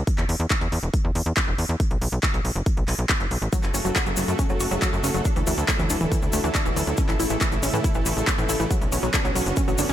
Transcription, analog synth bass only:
0.18 E2
0.29 E2
0.40 E2
0.61 E2
0.72 E2
0.83 E1
1.05 E2
1.15 E2
1.26 E2
1.48 E1
1.58 E2
1.69 E2
1.91 B1
2.02 B1
2.12 B1
2.34 B1
2.45 B1
2.56 F#1
2.77 B1
2.88 B1
2.99 B1
3.20 F#1
3.31 B1
3.42 A1
3.64 F#1
3.74 F#1
3.85 F#1
4.07 F#1
4.17 F#1
4.28 F#2
4.50 F#1
4.61 F#1
4.71 F#1
4.93 F#2
5.04 F#1
5.14 F#1
5.36 D2
5.47 D2
5.58 D2
5.79 D2
5.90 D2
6.01 D1
6.22 D2
6.33 D2
6.44 D2
6.66 D1
6.76 D2
6.87 D2
7.09 A1
7.20 A1
7.30 A1
7.52 A1
7.63 A1
7.73 A2
7.95 A1
8.06 A1
8.17 A1
8.38 A2
8.49 A1
8.60 A1
8.81 B1
8.92 B1
9.03 B1
9.25 B1
9.35 B1
9.46 F#1
9.68 A1
9.79 F#1
9.89 B1

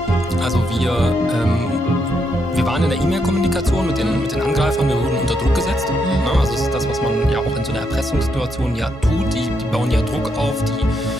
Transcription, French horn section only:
Already playing: F4
0.32 C4
0.98 D#4
1.66 C#4
2.33 C4
3.00 F4
3.68 E4
4.32 G#4
5.00 A#4
6.34 G#4
7.70 E4
9.04 E4
9.71 D#4
10.38 C#4

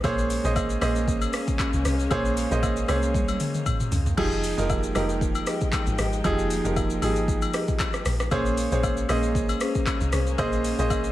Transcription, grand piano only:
0.04 A#3 G#4 C5 C#5
0.44 A#3 G#4 C5 D#5
0.81 A#3 G#4 C5 D#5
2.11 A#3 G#4 C5 C#5
2.51 A#3 G#4 C5 D#5
2.88 A#3 G#4 C5 C#5
4.17 F3 D#4 G4 G#4
4.58 F3 D#4 G4 A#4
4.95 F3 D#4 G4 A#4
6.24 F3 D#4 G4 G#4
6.65 F3 D#4 G4 A#4
7.02 F3 D#4 G4 G#4
8.31 A#3 G#4 C5 C#5
8.71 A#3 G#4 C5 C#5
9.09 A#3 G#4 C5 D#5
10.38 A#3 G#4 C5 D#5
10.78 A#3 G#4 C5 D#5

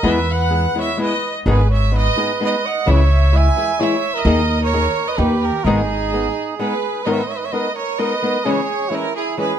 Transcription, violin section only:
0.09 E5
0.31 F#5
0.81 E5
1.03 D#5
1.50 B4
1.73 E5
1.98 D#5
2.45 D#5
2.67 F#5
2.90 E5
3.36 G#5
3.81 E5
4.17 D#5
4.64 C#5
5.08 D#5
5.17 B4
5.43 A#4
5.67 G#4
6.60 B4
7.06 D#5
7.14 E5
7.22 D#5
7.31 E5
7.36 D#5
7.45 E5
7.53 D#5
7.77 C#5
8.00 D#5
8.48 C#5
8.94 A#4
9.16 G#4
9.39 B4

